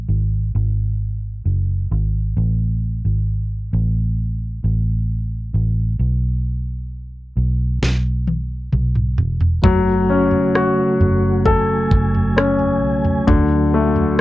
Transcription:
0.09 0.51 G#1 medium
0.55 1.42 G#1 medium
1.46 1.88 F#1 medium
1.91 2.34 G#1 medium
2.37 3.01 A1 medium
3.05 3.69 G#1 medium
3.73 4.60 A1 medium
4.64 5.51 A1 medium
5.54 5.97 A1 medium
5.99 7.32 B1 medium
7.37 7.79 B1 medium
7.82 8.69 B1 medium
7.82 snare soft
8.27 high tom medium
8.72 9.15 B1 medium
8.72 mid tom medium
8.95 mid tom medium
9.18 9.61 E1 medium
9.18 floor tom medium
9.41 floor tom medium
9.62 10.32 F#1 medium
9.62 13.23 C#3 medium
9.62 14.20 F#3 medium
9.62 13.23 F#3 medium
9.62 14.20 A3 soft
9.62 11.43 F#4 medium
9.62 kick medium
9.62 floor tom medium
10.10 11.87 C#4 soft
10.31 10.96 E1 medium
10.31 floor tom soft
10.55 12.33 F#4 soft
10.55 cross-stick medium
11.01 11.87 F#1 medium
11.01 floor tom soft
11.46 13.23 A4 medium
11.46 13.26 G#5 medium
11.46 kick medium
11.46 floor tom soft
11.91 12.83 F#1 medium
11.91 kick medium
12.15 floor tom soft
12.37 13.25 C#4 soft
12.37 cross-stick loud
12.59 floor tom soft
12.83 13.25 B1 medium
13.05 floor tom medium
13.27 14.20 D2 medium
13.27 14.20 D3 medium
13.27 14.20 F#4 medium
13.27 kick loud
13.27 floor tom medium
13.74 14.20 A3 soft
13.96 floor tom soft

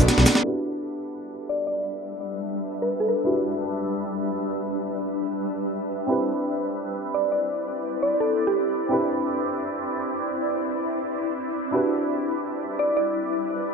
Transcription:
0.00 0.45 B3 medium
0.00 0.42 D4 medium
0.00 0.44 F#4 medium
0.00 0.41 A4 medium
0.00 0.45 A4 medium
0.00 0.46 B4 medium
0.00 0.46 D5 loud
0.00 0.41 F#5 medium
0.00 0.41 B5 medium
0.00 0.40 D6 medium
0.08 snare medium
0.08 closed hi-hat medium
0.18 0.25 B1 medium
0.18 snare medium
0.18 closed hi-hat soft
0.26 snare medium
0.26 open hi-hat medium
0.26 cabasa medium
0.35 snare medium
0.35 closed hi-hat soft
0.42 6.05 G3 medium
0.42 3.22 D4 medium
0.42 6.05 D4 medium
0.42 3.23 E4 medium
0.42 3.24 F#4 medium
0.42 3.25 G4 medium
0.42 11.69 B4 medium
0.42 6.05 E5 medium
0.46 3.25 B4 medium
1.49 1.66 D5 medium
1.67 1.89 D5 medium
2.82 2.98 B4 medium
3.00 3.07 A4 medium
3.08 3.44 B4 medium
3.24 6.05 D4 medium
3.24 6.06 E4 medium
3.24 6.06 F#4 medium
3.24 6.07 G4 medium
3.28 6.07 B4 medium
6.07 8.87 C4 medium
6.07 11.69 C4 medium
6.07 8.88 D4 medium
6.07 13.74 E4 medium
6.07 8.89 E4 medium
6.07 8.89 G4 medium
6.07 11.69 D5 medium
6.11 8.90 B4 medium
7.14 7.30 D5 medium
7.32 7.53 D5 medium
8.03 8.19 D5 medium
8.20 8.45 A4 medium
8.47 8.82 G4 medium
8.89 11.70 C4 medium
8.89 11.70 D4 medium
8.89 11.71 E4 medium
8.89 11.72 G4 medium
8.93 11.72 B4 medium
11.71 13.74 G3 medium
11.71 13.74 D4 medium
11.71 13.74 E4 medium
11.71 13.74 F#4 medium
11.71 13.74 G4 medium
11.71 13.74 B4 medium
11.71 13.74 D5 medium
11.75 13.74 B4 medium
12.79 12.95 D5 medium
12.97 13.18 D5 medium

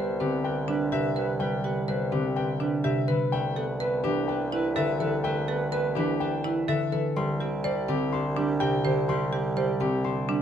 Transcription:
0.00 3.19 C2 medium
0.00 0.67 G3 medium
0.00 1.63 B3 medium
0.00 0.14 B4 medium
0.00 0.28 B4 loud
0.00 0.28 C5 medium
0.20 1.15 D3 loud
0.20 0.52 C4 medium
0.20 0.52 G4 loud
0.20 0.37 B4 medium
0.44 2.35 C4 medium
0.44 0.61 B4 medium
0.44 0.76 G5 medium
0.68 1.39 G3 medium
0.68 1.00 D4 loud
0.68 0.85 B4 medium
0.92 2.83 C3 loud
0.92 1.24 G4 medium
0.92 1.09 B4 medium
0.92 1.24 E5 loud
1.16 2.11 D3 medium
1.16 1.48 B4 medium
1.16 1.33 B4 medium
1.16 1.48 B4 medium
1.40 1.87 G3 loud
1.40 1.57 B4 medium
1.40 1.71 G5 medium
1.64 3.55 B3 medium
1.64 1.96 G4 medium
1.64 1.81 B4 medium
1.88 2.60 G3 medium
1.88 2.20 B4 loud
1.88 2.05 B4 medium
1.88 2.20 C5 medium
2.12 3.07 D3 loud
2.12 2.44 C4 medium
2.12 2.44 G4 medium
2.12 2.29 B4 medium
2.36 3.34 C4 medium
2.36 2.53 B4 medium
2.36 2.68 G5 medium
2.60 6.51 G3 medium
2.60 2.92 D4 medium
2.60 2.77 B4 medium
2.84 3.34 C3 loud
2.84 3.16 G4 medium
2.84 3.01 B4 soft
2.84 3.16 E5 loud
3.08 3.35 D3 medium
3.08 3.39 B4 medium
3.08 3.40 B4 medium
3.32 7.03 C2 medium
3.32 3.79 A3 loud
3.32 3.49 B4 soft
3.32 3.64 G5 loud
3.56 5.47 B3 medium
3.56 3.88 A4 medium
3.56 3.73 B4 medium
3.80 4.51 A3 medium
3.80 4.12 B4 loud
3.80 4.12 B4 medium
3.80 3.97 B4 medium
4.04 4.99 E3 loud
4.04 4.36 D4 medium
4.04 4.35 G4 loud
4.04 4.22 B4 medium
4.28 6.19 D4 medium
4.28 4.46 B4 medium
4.28 4.60 G5 medium
4.52 5.23 A3 medium
4.52 4.84 E4 loud
4.52 4.70 B4 loud
4.76 6.67 D3 loud
4.76 5.08 A4 medium
4.76 4.93 B4 loud
4.76 5.07 E5 loud
5.00 5.96 E3 medium
5.00 5.31 A4 medium
5.00 5.32 B4 medium
5.00 5.17 B4 loud
5.24 5.71 A3 loud
5.24 5.41 B4 medium
5.24 5.55 G5 loud
5.48 7.18 B3 medium
5.48 5.80 A4 medium
5.48 5.65 B4 medium
5.72 6.43 A3 medium
5.72 6.03 B4 medium
5.72 6.04 B4 loud
5.72 5.89 B4 loud
5.95 6.91 E3 loud
5.95 6.28 D4 medium
5.95 6.27 G4 loud
5.95 6.13 B4 medium
6.20 7.18 D4 medium
6.20 6.37 B4 medium
6.20 6.52 G5 medium
6.44 7.18 A3 medium
6.44 6.76 E4 loud
6.44 6.62 B4 medium
6.68 7.18 D3 loud
6.68 7.00 A4 loud
6.68 6.86 B4 soft
6.68 7.00 E5 loud
6.92 7.18 E3 medium
6.92 7.24 A4 medium
6.92 7.24 B4 medium
7.16 10.41 C2 loud
7.16 7.64 G3 loud
7.16 7.33 G4 soft
7.16 7.48 C6 medium
7.40 9.31 C4 medium
7.40 7.72 G4 medium
7.40 7.57 G4 medium
7.64 8.36 G3 medium
7.64 7.81 G4 medium
7.64 7.96 C5 loud
7.64 7.96 D5 medium
7.88 8.83 D3 loud
7.88 8.20 C4 medium
7.88 8.06 G4 medium
7.88 8.20 G4 loud
8.13 10.03 D4 medium
8.13 8.29 G4 medium
8.13 8.44 C6 medium
8.37 9.08 G3 medium
8.37 8.68 D4 loud
8.37 8.53 G4 loud
8.60 10.41 C3 loud
8.60 8.92 G4 medium
8.60 8.78 G4 loud
8.60 8.92 G5 loud
8.84 9.79 D3 medium
8.84 9.01 G4 medium
8.84 9.16 C5 medium
9.09 9.55 G3 loud
9.09 9.26 G4 loud
9.09 9.40 C6 loud
9.32 10.41 C4 medium
9.32 9.64 G4 medium
9.32 9.50 G4 medium
9.56 10.27 G3 medium
9.56 9.74 G4 loud
9.56 9.88 C5 loud
9.56 9.88 D5 medium
9.80 10.41 D3 loud
9.80 10.12 C4 medium
9.80 10.12 G4 loud
9.80 9.98 G4 medium
10.04 10.41 D4 medium
10.04 10.22 G4 medium
10.04 10.36 C6 medium
10.29 10.41 G3 medium
10.29 10.41 D4 loud
10.29 10.41 G4 medium

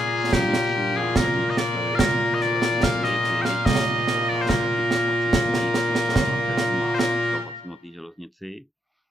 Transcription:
0.00 7.38 A#2 medium
0.00 7.38 A#3 medium
0.00 7.38 F4 medium
0.00 0.33 G#4 medium
0.33 0.96 G4 medium
0.33 concert bass drum medium
0.33 snare loud
0.53 snare medium
0.96 1.17 G#4 medium
1.16 1.50 A#4 medium
1.16 concert bass drum medium
1.16 snare medium
1.50 1.58 D#5 medium
1.57 1.95 D5 medium
1.57 snare medium
1.95 1.99 F5 loud
1.99 2.34 A#4 loud
1.99 concert bass drum medium
1.99 snare loud
2.34 2.42 D#5 medium
2.41 2.83 D5 medium
2.41 snare soft
2.62 snare medium
2.83 3.04 F5 loud
2.83 concert bass drum soft
2.83 snare medium
3.04 3.42 D#5 medium
3.04 snare soft
3.24 snare soft
3.42 3.66 F5 medium
3.42 3.45 G5 medium
3.42 snare medium
3.66 4.29 D#5 medium
3.66 concert bass drum medium
3.66 snare medium
4.08 snare medium
4.29 4.41 D5 medium
4.41 4.49 C5 medium
4.49 6.95 A#4 medium
4.49 concert bass drum medium
4.49 snare medium
4.91 snare medium
5.33 concert bass drum medium
5.33 snare medium
5.54 snare medium
5.74 snare medium
5.95 snare medium
6.16 concert bass drum medium
6.16 snare loud
6.58 snare medium
6.95 6.99 C5 medium
6.99 7.38 A#4 medium
6.99 snare medium

